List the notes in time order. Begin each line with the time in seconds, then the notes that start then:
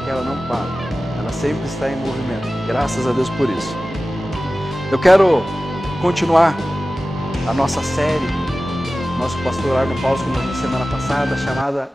Already playing: E1 E2 B2 E3 G#3 B3 E4 B4 E5
0.13 B2 E3 G#3 B3 E4, closed hi-hat
0.52 E1 E3 G#3 B3 E4 C6, snare, closed hi-hat
0.90 B1 B2 E3 G#3 B3 E4 D5, kick, closed hi-hat
1.27 A1 A2 E3 A3 C4 E4 G4, kick, closed hi-hat
1.67 A3 C4 E4, closed hi-hat
2.03 A1 A2 E3 A3 C4 A4, snare, closed hi-hat
2.07 E4
2.42 A1 A3 C4 E4 G4 E5, closed hi-hat
2.79 A1 A2 E3 A3 C4 E4 A4 C5, kick, closed hi-hat
3.17 E3 A3 C4 E4, closed hi-hat
3.21 A3
3.56 A1 E3 A3 C4 E4 B5, snare, closed hi-hat
3.93 A1 A3 C4 E4 C5, kick, closed hi-hat
3.97 E3
4.32 G1 G2 D3 G3 B3 D4 G4 B4, kick, closed hi-hat
4.71 G3 B3 D4 G4 C5, closed hi-hat
5.08 G1 G2 D3 G3 B3 D4 G4 A4 B4, snare, closed hi-hat
5.46 G1 G3 B3 D4 G4, closed hi-hat
5.83 G1 G2 D3 G3 B3 D4 G4 A4, kick, closed hi-hat
6.20 D3 G3 B3 D4 G4, closed hi-hat
6.59 G1 G3 B3 D4 G4 B4, snare, closed hi-hat
6.96 G1 D3 G3 B3 D4 G4 C6, kick, closed hi-hat
7.34 F1 F2 C3 F3 C5, kick, crash
7.52 closed hi-hat
7.72 C5, closed hi-hat
8.09 F1 F2 C3 F3 A4, snare, closed hi-hat
8.29 kick
8.47 F1 F3 C5 D5, kick, closed hi-hat
8.52 C3
8.67 snare
8.84 F1 A4 C5, closed hi-hat
9.03 closed hi-hat
9.21 F1 F3, closed hi-hat
9.27 C3
9.59 F1 F2 C3 A4, snare, closed hi-hat
9.63 F3
9.96 B1 F2 C3 F3 B5, closed hi-hat
10.15 closed hi-hat
10.34 C2 C3 G3 C5 E5, kick, closed hi-hat
10.39 C4
10.54 closed hi-hat
10.71 C2 E5, closed hi-hat
10.91 kick
11.08 C2 C3 G3 C4 A4 G5, snare, closed hi-hat
11.28 closed hi-hat
11.46 A1 G3 C4 B4, closed hi-hat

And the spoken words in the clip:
que ela não para. Ela sempre está em movimento. Graças a Deus por isso. Eu quero continuar a nossa série que o nosso pastor Arno Paulo começou semana passada, chamada